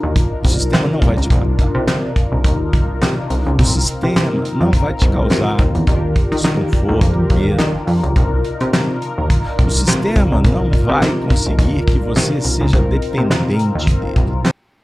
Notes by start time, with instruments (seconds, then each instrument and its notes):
Already playing: analog polysynth D4 D#4 F4 A#4
0.03 analog synth bass D#2
0.16 kick, closed hi-hat
0.45 analog synth bass C2, kick, closed hi-hat
0.73 analog synth bass C3, snare, clap, closed hi-hat
1.02 analog synth bass C2, kick, closed hi-hat
1.17 analog synth bass C#2, closed hi-hat
1.30 analog synth bass C2, kick, closed hi-hat
1.59 kick, closed hi-hat
1.75 analog synth bass C3
1.87 analog synth bass C3, snare, clap, closed hi-hat
2.16 kick, closed hi-hat
2.32 analog synth bass C2
2.44 analog synth bass D#2, kick, closed hi-hat
2.73 analog synth bass C2, kick, closed hi-hat
3.02 analog synth bass C3, snare, clap, closed hi-hat
3.30 analog synth bass C2, closed hi-hat
3.46 analog synth bass C#2
3.58 analog synth bass C2, analog polysynth C4 D#4 F4 A#4, kick, closed hi-hat
3.87 closed hi-hat
4.03 analog synth bass C3
4.16 analog synth bass C3, snare, clap, closed hi-hat
4.45 closed hi-hat
4.60 analog synth bass F2
4.73 kick, closed hi-hat
5.02 analog synth bass C2, kick, closed hi-hat
5.30 analog synth bass C3, snare, clap, closed hi-hat
5.59 analog synth bass D#2, kick, closed hi-hat
5.75 analog synth bass E2, closed hi-hat
5.86 analog synth bass D#2, analog polysynth D4 F4 G4 A#4, kick, closed hi-hat
6.16 kick, closed hi-hat
6.32 analog synth bass D#3, closed hi-hat
6.44 analog synth bass D#3, snare, clap, closed hi-hat
6.73 kick, closed hi-hat
6.89 analog synth bass D#2
7.01 analog synth bass F2, kick, closed hi-hat
7.30 analog synth bass D#2, kick, closed hi-hat
7.58 analog synth bass D#3, snare, clap, closed hi-hat
7.87 analog synth bass F2, open hi-hat
8.03 analog synth bass C#2, closed hi-hat
8.15 analog synth bass C2, analog polysynth D4 D#4 F4 A#4, kick, closed hi-hat
8.45 closed hi-hat
8.60 analog synth bass C3, closed hi-hat
8.73 analog synth bass C3, snare, clap, closed hi-hat
9.02 closed hi-hat
9.18 analog synth bass D#2
9.30 kick, closed hi-hat
9.59 analog synth bass C2, kick, closed hi-hat
9.87 analog synth bass C3, snare, clap, closed hi-hat
10.16 analog synth bass C2, kick, closed hi-hat
10.32 analog synth bass C#2
10.44 analog synth bass C2, kick, closed hi-hat
10.73 kick, closed hi-hat
10.89 analog synth bass C3
11.02 analog synth bass C3, snare, clap, closed hi-hat
11.30 kick, closed hi-hat
11.46 analog synth bass C2
11.59 analog synth bass D#2, kick, closed hi-hat
11.87 analog synth bass C2, kick, closed hi-hat
12.16 analog synth bass C3, snare, clap, closed hi-hat
12.44 analog synth bass C2, closed hi-hat
12.61 analog synth bass C#2
12.72 analog synth bass C2, analog polysynth C4 D#4 F4 A#4, kick, closed hi-hat
13.02 closed hi-hat
13.18 analog synth bass C3
13.30 analog synth bass C3, snare, clap, closed hi-hat
13.59 closed hi-hat
13.75 analog synth bass D#2
13.87 kick, closed hi-hat
14.16 analog synth bass C2, kick, closed hi-hat
14.44 analog synth bass C3, snare, clap, closed hi-hat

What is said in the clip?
O sistema não vai te matar. O sistema não vai te causar desconforto, medo. O sistema não vai conseguir que você seja dependente dele.